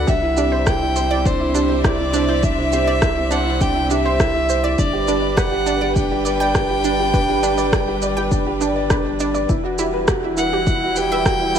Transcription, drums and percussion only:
0.08 kick, shaker
0.37 shaker
0.67 kick, cross-stick, shaker
0.96 shaker
1.25 kick, shaker
1.55 shaker
1.84 kick, cross-stick, shaker
2.14 shaker
2.43 kick, shaker
2.73 shaker
3.02 kick, cross-stick, shaker
3.31 shaker
3.61 kick, shaker
3.91 shaker
4.20 kick, cross-stick, shaker
4.49 shaker
4.78 kick, shaker
5.08 shaker
5.37 kick, cross-stick, shaker
5.67 shaker
5.96 kick, shaker
6.26 shaker
6.55 kick, cross-stick, shaker
6.84 shaker
7.14 kick, shaker
7.43 shaker
7.58 shaker
7.73 kick, cross-stick, shaker
8.02 shaker
8.31 kick, shaker
8.61 shaker
8.90 kick, cross-stick, shaker
9.20 shaker
9.35 shaker
9.49 kick, shaker
9.78 shaker
10.08 kick, cross-stick, shaker
10.37 shaker
10.67 kick, shaker
10.96 shaker
11.26 kick, cross-stick, shaker
11.55 shaker

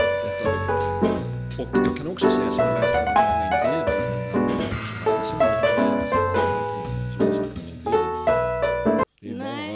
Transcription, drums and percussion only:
0.45 kick, open hi-hat
0.80 closed hi-hat
1.03 snare, open hi-hat
1.16 kick, open hi-hat
1.51 closed hi-hat
1.86 kick, open hi-hat
2.22 closed hi-hat
2.45 open hi-hat
2.57 kick, open hi-hat
2.93 closed hi-hat
3.16 snare, open hi-hat
3.29 kick, open hi-hat
3.64 closed hi-hat
3.87 kick, ride
4.48 snare
4.59 snare
4.71 kick, crash
5.07 closed hi-hat
5.30 open hi-hat
5.42 kick, open hi-hat
5.65 snare
5.77 closed hi-hat
6.00 kick, open hi-hat
6.13 kick, open hi-hat
6.36 snare, ride
6.84 kick, open hi-hat
7.20 closed hi-hat
7.43 open hi-hat
7.56 kick, open hi-hat
7.92 closed hi-hat
8.14 open hi-hat
8.27 kick, open hi-hat
8.63 closed hi-hat
8.99 kick, open hi-hat

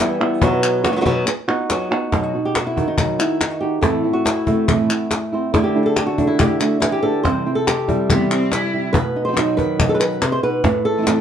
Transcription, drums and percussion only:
0.00 clap
0.21 clap
0.42 cajon bass
0.63 clap
0.85 cajon slap
1.06 cajon bass
1.27 cajon slap, clap
1.49 cajon slap
1.70 cajon slap, clap
2.12 cajon bass, cajon slap
2.55 cajon slap, clap
2.77 cajon bass
2.98 cajon bass, clap
3.20 clap
3.41 cajon slap, clap
3.83 cajon bass, cajon slap
4.26 cajon slap, clap
4.47 cajon bass
4.68 cajon bass, clap
4.90 clap
5.11 cajon slap, clap
5.54 cajon bass, cajon slap
5.96 cajon slap, clap
6.18 cajon bass
6.39 cajon bass, clap
6.61 clap
6.82 cajon slap, clap
7.25 cajon bass, cajon slap
7.67 cajon slap, clap
7.89 cajon bass
8.10 cajon bass, clap
8.31 clap
8.52 cajon slap, clap
8.94 cajon bass
9.37 cajon slap, clap
9.58 cajon bass
9.80 cajon bass, clap
10.01 clap
10.22 cajon slap, clap
10.64 cajon bass, cajon slap
11.07 cajon slap, clap

